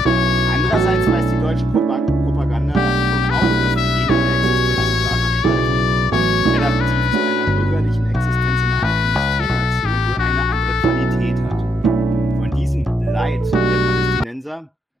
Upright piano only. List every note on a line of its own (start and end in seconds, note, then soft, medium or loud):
0.05 0.65 F#3 medium
0.05 0.65 B3 medium
0.05 0.65 C#4 medium
0.05 0.66 E4 medium
0.72 1.06 F#3 medium
0.72 1.06 B3 medium
0.72 1.05 C#4 medium
0.72 1.07 F#4 medium
1.06 1.66 A3 medium
1.06 1.66 C#4 medium
1.06 1.67 D4 medium
1.06 1.67 E4 medium
1.74 2.64 A3 medium
1.74 2.64 C#4 medium
1.74 2.64 D4 medium
1.74 2.64 E4 loud
2.75 3.35 G3 medium
2.75 3.35 A3 medium
2.75 3.35 D4 medium
2.75 3.35 F#5 medium
3.41 3.50 F#3 medium
3.41 4.10 A3 medium
3.41 4.10 D4 medium
3.41 4.09 E4 medium
3.48 4.07 G3 medium
4.09 4.39 G3 medium
4.09 4.39 B3 medium
4.09 4.40 C#4 medium
4.09 4.40 E4 medium
4.42 5.33 G3 medium
4.42 5.33 B3 medium
4.42 5.33 C#4 medium
4.42 5.33 F#4 medium
5.44 6.04 C#3 medium
5.44 6.04 F#3 medium
5.44 6.04 B3 medium
5.44 6.05 E4 medium
6.11 6.45 F#3 medium
6.11 6.45 B3 medium
6.11 6.44 C#4 medium
6.11 6.46 F#4 medium
6.45 7.05 A3 medium
6.45 7.05 C#4 medium
6.45 7.06 D4 medium
6.45 7.06 E4 medium
7.13 8.03 A3 medium
7.13 8.03 C#4 medium
7.13 8.03 D4 medium
7.13 8.04 F#4 medium
10.83 11.85 F#3 medium
10.83 11.85 B3 medium
10.83 11.83 C#4 medium
10.83 11.84 E4 medium
11.84 12.44 A3 loud
11.84 12.45 C#4 medium
11.84 12.45 D4 medium
11.84 12.45 E4 loud
13.07 13.19 D5 medium
13.19 13.40 B4 medium
13.40 13.73 A4 medium
13.52 14.24 G3 medium
13.52 14.24 A3 medium
13.52 14.24 D4 medium
13.52 14.24 F#4 medium